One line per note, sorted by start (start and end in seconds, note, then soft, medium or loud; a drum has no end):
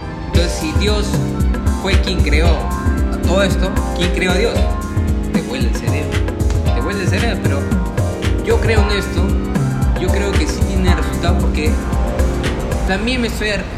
0.00 0.33 F2 medium
0.00 0.33 D#3 medium
0.00 0.29 G3 medium
0.00 0.32 A#3 medium
0.00 0.30 C4 medium
0.00 0.31 D#4 medium
0.00 0.32 F4 medium
0.00 0.32 G4 medium
0.00 0.32 A#4 medium
0.00 0.36 D#5 medium
0.00 0.31 G5 medium
0.34 0.72 C2 loud
0.34 4.52 C3 medium
0.34 1.19 G3 loud
0.34 4.52 A#3 medium
0.34 1.19 C4 loud
0.34 2.43 D4 medium
0.34 1.20 D4 loud
0.34 6.62 F4 medium
0.34 1.20 F4 loud
0.34 1.20 A#4 loud
0.34 kick loud
0.34 crash loud
0.34 low conga medium
0.34 shaker medium
0.49 shaker medium
0.61 open hi-hat medium
0.61 low conga medium
0.61 shaker loud
0.75 1.10 C2 loud
0.75 shaker medium
0.87 kick medium
0.87 high bongo medium
0.87 shaker medium
1.03 shaker medium
1.13 1.62 C3 loud
1.13 cross-stick medium
1.13 open hi-hat medium
1.13 low bongo medium
1.13 shaker loud
1.28 shaker medium
1.39 kick loud
1.39 low conga medium
1.39 shaker medium
1.54 cross-stick medium
1.54 low bongo medium
1.54 shaker medium
1.65 1.90 C2 loud
1.65 2.30 G3 medium
1.65 2.30 C4 medium
1.65 2.31 D4 medium
1.65 2.31 F4 medium
1.65 2.31 C5 loud
1.65 open hi-hat medium
1.65 low bongo medium
1.65 shaker loud
1.81 shaker medium
1.92 2.17 C2 medium
1.92 kick medium
1.92 clap medium
1.92 high bongo medium
1.92 shaker medium
2.07 cross-stick loud
2.07 low bongo medium
2.07 shaker medium
2.19 2.32 A#1 medium
2.19 kick loud
2.19 open hi-hat medium
2.19 high bongo medium
2.19 shaker loud
2.33 2.44 A#1 medium
2.33 high bongo soft
2.33 shaker medium
2.44 2.82 C2 loud
2.44 3.09 G3 loud
2.44 4.53 C4 medium
2.44 3.09 C4 loud
2.44 3.10 D4 loud
2.44 2.53 E4 medium
2.44 3.10 C5 loud
2.44 kick loud
2.44 low conga medium
2.44 shaker medium
2.53 3.13 F4 loud
2.60 shaker medium
2.71 open hi-hat medium
2.71 low conga medium
2.71 shaker loud
2.86 3.21 C2 loud
2.86 shaker medium
2.98 kick medium
2.98 high bongo medium
2.98 shaker medium
3.13 shaker medium
3.23 3.73 C2 loud
3.23 3.67 G3 medium
3.23 3.67 C4 medium
3.23 3.68 D4 medium
3.23 3.68 F4 medium
3.23 3.68 C5 medium
3.23 3.49 F5 medium
3.23 open hi-hat medium
3.23 low bongo medium
3.23 shaker loud
3.39 shaker medium
3.50 4.00 G5 medium
3.50 kick loud
3.50 low conga medium
3.50 shaker medium
3.65 low bongo medium
3.65 shaker medium
3.76 4.01 A#1 loud
3.76 4.19 G3 loud
3.76 4.20 C4 medium
3.76 4.20 D4 medium
3.76 4.21 F4 medium
3.76 4.21 G4 loud
3.76 cross-stick loud
3.76 open hi-hat medium
3.76 low bongo medium
3.76 shaker loud
3.91 shaker medium
4.03 4.28 G5 medium
4.03 kick loud
4.03 clap medium
4.03 high bongo medium
4.03 shaker medium
4.18 low bongo medium
4.18 shaker medium
4.29 4.51 G3 medium
4.29 4.51 C4 medium
4.29 4.51 D4 medium
4.29 4.52 F4 medium
4.29 4.52 C5 loud
4.29 4.54 A#5 medium
4.29 kick loud
4.29 cross-stick loud
4.29 open hi-hat medium
4.29 high bongo medium
4.29 shaker loud
4.44 high bongo medium
4.44 shaker medium
4.55 4.93 D#2 loud
4.55 6.64 D#3 medium
4.55 5.40 G#3 loud
4.55 5.40 C#4 loud
4.55 6.64 C#4 medium
4.55 5.41 D#4 loud
4.55 5.41 F4 loud
4.55 6.64 G#4 medium
4.55 5.42 A#4 loud
4.55 kick loud
4.55 low conga medium
4.55 shaker medium
4.70 shaker medium
4.82 open hi-hat medium
4.82 low conga medium
4.82 shaker loud
4.96 5.31 D#2 medium
4.96 shaker medium
5.08 kick medium
5.08 high bongo medium
5.08 shaker medium
5.23 shaker medium
5.34 5.83 D#3 loud
5.34 cross-stick medium
5.34 open hi-hat medium
5.34 low bongo medium
5.34 shaker loud
5.49 shaker medium
5.61 kick loud
5.61 low conga medium
5.61 shaker medium
5.75 cross-stick medium
5.75 low bongo medium
5.75 shaker medium
5.86 6.11 F2 loud
5.86 6.51 G#3 medium
5.86 6.52 C#4 medium
5.86 6.52 D#4 medium
5.86 6.52 F4 medium
5.86 6.53 C#5 loud
5.86 open hi-hat medium
5.86 low bongo medium
5.86 shaker loud
6.02 shaker soft
6.13 6.38 F2 medium
6.13 kick medium
6.13 clap medium
6.13 high bongo medium
6.13 shaker medium
6.28 cross-stick loud
6.28 low bongo medium
6.28 shaker medium
6.40 6.53 D#2 medium
6.40 kick loud
6.40 open hi-hat medium
6.40 high bongo medium
6.40 shaker loud
6.54 6.68 D#2 loud
6.54 high bongo soft
6.54 shaker medium
6.65 7.03 F2 loud
6.65 8.75 F3 medium
6.65 7.30 G3 loud
6.65 7.30 C4 loud
6.65 8.75 D#4 medium
6.65 7.31 D#4 loud
6.65 7.31 F4 loud
6.65 8.75 G4 medium
6.65 8.75 A#4 medium
6.65 7.31 A#4 loud
6.65 kick loud
6.65 low conga medium
6.65 shaker medium
6.81 shaker medium
6.92 open hi-hat medium
6.92 low conga medium
6.92 shaker loud
7.07 7.42 F2 loud
7.07 shaker medium
7.18 kick medium
7.18 clap loud
7.18 high bongo medium
7.18 shaker medium
7.34 shaker medium
7.44 7.69 F2 loud
7.44 7.88 G3 medium
7.44 7.88 C4 medium
7.44 7.89 D#4 medium
7.44 7.89 F4 medium
7.44 7.89 A#4 medium
7.44 open hi-hat medium
7.44 low bongo medium
7.44 shaker loud
7.60 shaker medium
7.71 7.85 F3 loud
7.71 kick loud
7.71 low conga medium
7.71 shaker medium
7.86 low bongo medium
7.86 shaker medium
7.97 8.11 F2 loud
7.97 8.41 G3 medium
7.97 8.41 C4 medium
7.97 8.41 D#4 medium
7.97 8.42 F4 medium
7.97 8.06 A4 medium
7.97 cross-stick loud
7.97 open hi-hat medium
7.97 low bongo medium
7.97 shaker loud
8.06 8.45 A#4 loud
8.12 shaker soft
8.24 8.37 F2 medium
8.24 kick medium
8.24 clap medium
8.24 high bongo medium
8.24 shaker medium
8.39 low bongo medium
8.39 shaker medium
8.50 8.64 D#2 medium
8.50 8.72 G3 medium
8.50 8.72 C4 medium
8.50 8.72 D#4 medium
8.50 8.73 F4 medium
8.50 8.73 A#4 loud
8.50 kick loud
8.50 cross-stick loud
8.50 open hi-hat medium
8.50 high bongo medium
8.50 shaker loud
8.65 8.76 F2 medium
8.65 high bongo medium
8.65 shaker medium
8.76 9.14 C2 loud
8.76 12.88 C3 medium
8.76 9.61 G3 loud
8.76 12.88 A#3 medium
8.76 9.61 C4 loud
8.76 10.85 D4 medium
8.76 9.62 D4 loud
8.76 12.88 F4 medium
8.76 9.62 F4 loud
8.76 9.62 A#4 loud
8.76 kick loud
8.76 low conga medium
8.76 shaker medium
8.91 shaker medium
9.02 open hi-hat medium
9.02 low conga medium
9.02 shaker loud
9.17 9.52 C2 loud
9.17 shaker medium
9.29 kick medium
9.29 high bongo medium
9.29 shaker medium
9.44 shaker medium
9.55 10.04 C3 loud
9.55 cross-stick medium
9.55 open hi-hat medium
9.55 low bongo medium
9.55 shaker loud
9.70 shaker medium
9.81 kick loud
9.81 low conga medium
9.81 shaker medium
9.96 cross-stick loud
9.96 low bongo medium
9.96 shaker medium
10.07 10.32 C2 loud
10.07 10.72 G3 medium
10.07 10.72 C4 medium
10.07 10.73 D4 medium
10.07 10.73 F4 medium
10.07 10.74 C5 loud
10.07 open hi-hat medium
10.07 low bongo medium
10.07 shaker loud
10.23 shaker medium
10.34 10.59 C2 medium
10.34 kick medium
10.34 clap loud
10.34 high bongo medium
10.34 shaker medium
10.49 cross-stick loud
10.49 low bongo medium
10.49 shaker medium
10.61 10.74 A#1 medium
10.61 kick loud
10.61 open hi-hat medium
10.61 high bongo medium
10.61 shaker loud
10.75 10.86 A#1 medium
10.75 high bongo soft
10.75 shaker medium
10.86 11.24 C2 loud
10.86 11.51 G3 loud
10.86 12.88 C4 medium
10.86 11.52 C4 loud
10.86 11.52 D4 loud
10.86 11.52 F4 loud
10.86 11.53 G4 loud
10.86 kick loud
10.86 low conga medium
10.86 shaker medium
11.02 shaker medium
11.13 open hi-hat medium
11.13 low conga medium
11.13 shaker loud
11.28 11.63 C2 loud
11.28 shaker medium
11.40 kick medium
11.40 high bongo medium
11.40 shaker medium
11.55 shaker medium
11.65 12.15 C2 loud
11.65 12.09 G3 medium
11.65 12.09 C4 medium
11.65 12.10 D4 medium
11.65 12.10 F4 medium
11.65 12.10 C5 medium
11.65 open hi-hat medium
11.65 low bongo medium
11.65 shaker loud
11.81 shaker medium
11.92 kick loud
11.92 low conga medium
11.92 shaker medium
12.07 low bongo medium
12.07 shaker medium
12.19 12.43 A#1 loud
12.19 cross-stick loud
12.19 open hi-hat medium
12.19 low bongo medium
12.19 shaker loud
12.34 12.45 F5 medium
12.34 shaker medium
12.45 12.60 A#4 medium
12.45 12.59 G5 medium
12.45 kick medium
12.45 clap medium
12.45 high bongo medium
12.45 shaker medium
12.60 12.71 D5 medium
12.60 12.71 A#5 medium
12.60 low bongo medium
12.60 shaker medium
12.71 12.86 A#4 medium
12.71 12.86 G5 medium
12.71 kick loud
12.71 cross-stick loud
12.71 open hi-hat medium
12.71 high bongo medium
12.71 shaker loud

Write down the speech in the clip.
entonces si Dios fue quien creó a todo esto, ¿quién creó a Dios? Te vuela el cerebro. Te vuela el cerebro, pero yo creo en esto, yo creo que sí tiene resultados porque también me estoy